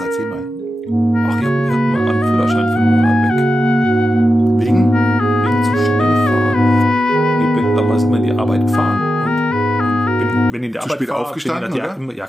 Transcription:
0.00 0.56 A#4 medium
0.04 0.25 A#4 medium
0.32 0.52 C#4 soft
0.59 0.80 G#4 soft
0.87 1.38 G#2 medium
0.87 1.27 A#3 medium
1.15 1.40 A#4 medium
1.42 1.93 C#3 medium
1.42 1.62 F#4 medium
1.42 1.71 C#5 medium
1.69 1.89 A#3 soft
1.69 1.97 B4 medium
1.95 2.74 G#2 medium
1.95 2.16 F#4 medium
1.95 2.24 C#5 medium
2.22 2.43 A#3 medium
2.22 2.51 D#5 medium
2.50 2.70 F#4 soft
2.50 2.77 F5 medium
2.76 3.28 G#2 medium
2.76 3.17 A#3 medium
2.76 3.05 F#5 medium
3.04 3.32 G#5 medium
3.30 3.82 C#3 medium
3.30 3.51 F#4 medium
3.30 4.39 F#5 medium
3.58 3.78 A#3 medium
3.85 4.62 G#2 medium
3.85 4.05 F#4 medium
4.12 4.32 A#3 medium
4.39 4.59 F#4 medium
4.66 5.16 G#2 medium
4.66 5.06 B3 medium
4.94 5.21 A#4 medium
5.20 5.70 G#2 medium
5.20 5.48 G#4 medium
5.20 5.40 G#4 medium
5.47 5.66 B3 medium
5.47 5.75 B4 medium
5.73 6.50 G#2 medium
5.73 5.93 G#4 medium
5.73 6.01 C#5 medium
6.00 6.20 B3 medium
6.00 6.28 D#5 medium
6.27 6.47 F#4 medium
6.27 6.56 C#5 medium
6.54 6.94 G#2 medium
6.54 6.94 B3 medium
6.54 8.17 B4 medium
7.09 7.59 D#3 medium
7.09 7.28 G#4 medium
7.35 7.55 B3 medium
7.62 8.40 G#2 medium
7.62 7.83 G#4 medium
7.89 8.10 B3 medium
8.17 8.37 F#4 medium
8.44 8.94 G#2 medium
8.44 8.84 B3 medium
8.73 9.28 G#4 medium
8.98 9.48 D#3 medium
8.98 9.18 G#4 medium
9.25 9.45 B3 medium
9.25 9.54 A#4 medium
9.52 10.28 G#2 medium
9.52 9.71 G#4 medium
9.52 9.82 B4 medium
9.78 9.98 B3 medium
9.78 10.09 G#4 medium
10.05 10.25 F#4 medium
10.05 10.50 A#4 medium
10.32 10.50 G#2 medium
10.32 10.50 B3 medium

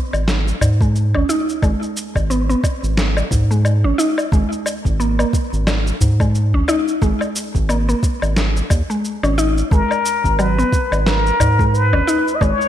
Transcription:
0.13 0.53 G#1 medium
0.13 low woodblock medium
0.13 shaker soft
0.28 snare medium
0.28 shaker soft
0.48 shaker soft
0.61 1.16 G#2 medium
0.61 udu medium
0.61 low woodblock medium
0.61 shaker medium
0.81 0.89 G#3 medium
0.81 kick loud
0.81 shaker soft
0.96 shaker soft
1.14 1.23 G#1 medium
1.14 1.28 C#4 medium
1.14 udu medium
1.14 low woodblock medium
1.29 1.47 D#4 loud
1.29 shaker medium
1.49 shaker soft
1.62 1.75 G#1 medium
1.62 2.29 G#3 medium
1.62 kick loud
1.62 udu medium
1.62 low woodblock medium
1.62 shaker soft
1.83 shaker soft
1.97 shaker medium
2.15 2.55 G#1 medium
2.15 kick medium
2.15 low woodblock medium
2.15 shaker soft
2.30 2.41 B3 medium
2.30 shaker soft
2.49 2.63 B3 medium
2.49 shaker soft
2.64 kick loud
2.64 low woodblock medium
2.64 shaker medium
2.83 3.23 G#1 medium
2.83 shaker soft
2.97 snare medium
2.97 shaker soft
3.17 low woodblock medium
3.17 shaker soft
3.31 3.86 G#2 medium
3.31 kick loud
3.31 udu loud
3.31 shaker medium
3.51 3.59 G#3 medium
3.51 shaker soft
3.65 low woodblock medium
3.65 shaker soft
3.84 3.93 G#1 medium
3.84 3.98 C#4 medium
3.98 4.17 D#4 loud
3.98 shaker medium
4.18 low woodblock medium
4.18 shaker soft
4.32 4.44 G#1 loud
4.32 4.98 G#3 medium
4.32 kick loud
4.32 udu medium
4.32 shaker soft
4.52 shaker soft
4.66 low woodblock medium
4.66 shaker medium
4.85 5.25 G#1 medium
4.85 kick medium
4.85 shaker soft
5.00 5.11 A#3 medium
5.00 shaker soft
5.19 5.33 A#3 medium
5.19 low woodblock medium
5.19 shaker soft
5.33 kick loud
5.33 shaker medium
5.53 5.92 G#1 medium
5.53 shaker soft
5.67 snare medium
5.67 low woodblock medium
5.67 shaker soft
5.87 shaker soft
6.01 6.55 G#2 medium
6.01 udu medium
6.01 shaker medium
6.20 6.28 G#3 medium
6.20 kick loud
6.20 low woodblock medium
6.20 shaker soft
6.35 shaker soft
6.53 6.63 G#1 medium
6.53 6.68 C#4 medium
6.53 udu medium
6.68 6.87 D#4 loud
6.68 low woodblock medium
6.68 shaker medium
6.88 shaker soft
7.02 7.14 G#1 medium
7.02 7.68 G#3 medium
7.02 kick loud
7.02 udu medium
7.02 shaker soft
7.21 low woodblock medium
7.21 shaker soft
7.36 shaker medium
7.55 7.94 G#1 medium
7.55 kick medium
7.55 shaker soft
7.69 7.80 A#3 medium
7.69 low woodblock medium
7.69 shaker soft
7.89 8.02 A#3 medium
7.89 shaker soft
8.03 kick loud
8.03 shaker medium
8.22 8.62 G#1 medium
8.22 low woodblock medium
8.22 shaker soft
8.36 snare medium
8.36 shaker soft
8.57 shaker soft
8.70 8.82 D#2 medium
8.70 kick loud
8.70 udu medium
8.70 low woodblock medium
8.70 shaker medium
8.90 8.98 G#3 medium
8.90 shaker soft
9.05 shaker soft
9.23 9.63 G#1 medium
9.23 9.37 C#4 medium
9.23 low woodblock medium
9.23 shaker soft
9.38 9.56 D#4 loud
9.38 shaker medium
9.58 shaker soft
9.71 9.83 G#1 medium
9.71 10.38 G#3 medium
9.71 10.40 A#4 medium
9.71 kick loud
9.71 udu medium
9.71 shaker soft
9.91 low woodblock medium
9.91 shaker soft
10.06 shaker medium
10.24 10.64 G#1 medium
10.24 kick medium
10.24 shaker soft
10.39 10.50 F#3 medium
10.39 11.08 B4 medium
10.39 low woodblock medium
10.39 shaker soft
10.58 10.72 B3 medium
10.58 shaker soft
10.73 kick loud
10.73 shaker medium
10.92 11.31 G#1 medium
10.92 low woodblock medium
10.92 shaker soft
11.06 11.76 A#4 loud
11.06 snare medium
11.06 shaker soft
11.26 shaker soft
11.40 11.95 G#2 medium
11.40 udu medium
11.40 low woodblock medium
11.40 shaker medium
11.59 11.68 G#3 medium
11.59 kick loud
11.59 shaker soft
11.74 12.37 B4 medium
11.74 shaker soft
11.93 12.02 G#1 medium
11.93 12.07 C#4 medium
11.93 udu medium
11.93 low woodblock medium
12.07 12.26 D#4 medium
12.07 shaker medium
12.28 shaker soft
12.35 12.43 D#5 medium
12.41 12.53 G#1 medium
12.41 12.68 G#3 medium
12.41 12.68 C#5 loud
12.41 kick loud
12.41 udu medium
12.41 low woodblock medium
12.41 shaker soft
12.61 shaker soft

